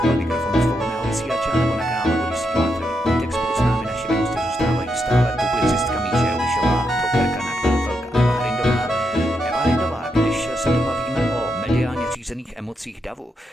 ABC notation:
X:1
M:4/4
L:1/16
Q:1/4=119
K:A
V:1 name="Bandoneon"
[Gc]2 [Bd]4 [Ac]4 [ce]4 [fa]2 | [cf]2 [ce]4 [Bd]2 [Be]2 [Ac]4 [ce]2 | [cf]2 [eg]4 [^df]4 [eg]4 [df]2 | [eg]2 [gb]4 [f_b]4 [^ac']4 [^Ac]2 |
[B^d]2 [df]4 [ce]4 [=df] [eg]2 [ce]2 [df] | [ce]12 z2 [Bd]2 |]
V:2 name="Nylon-string guitar"
[B,,E,G,CE]2 z2 [B,,E,G,CE]2 z2 [E,A,CE]2 z2 [E,A,CE]2 z2 | [E,A,CE]2 z2 [E,A,CE]2 z2 [B,,E,G,B,E]2 z2 [B,,E,G,B,E]2 z2 | [E,A,CE]2 z2 [E,A,CE]2 z2 [B,,F,B,^DF]2 z2 [B,,F,B,DF]2 z2 | [B,,E,G,B,E]2 z2 [B,,E,G,B,E]2 z2 [C,E,^A,CF]2 z2 [C,E,A,CF]2 z2 |
[B,,^D,A,B,F]2 z2 [B,,D,A,B,F]2 z2 [E,A,CE]2 z2 [B,,=D,G,B,E]2 z2 | [E,B,CE]2 z2 [E,B,CE]2 z2 [E,B,CE]2 z2 [E,B,CE]2 z2 |]
V:3 name="Double bass" clef=bass
E,,2 z2 B,,,2 z2 A,,,2 z2 E,,,2 z2 | E,,2 z2 E,,2 z2 E,,2 z2 B,,,2 =G,,,2 | A,,,2 z2 E,,,2 z2 B,,,2 z2 F,,,2 D,,2 | E,,2 z2 B,,,2 z2 F,,,2 z2 C,,2 z2 |
B,,,2 z2 F,,,2 z2 E,,2 z2 E,,2 z2 | A,,,2 z2 E,,,2 z2 A,,,2 z2 E,,,2 z2 |]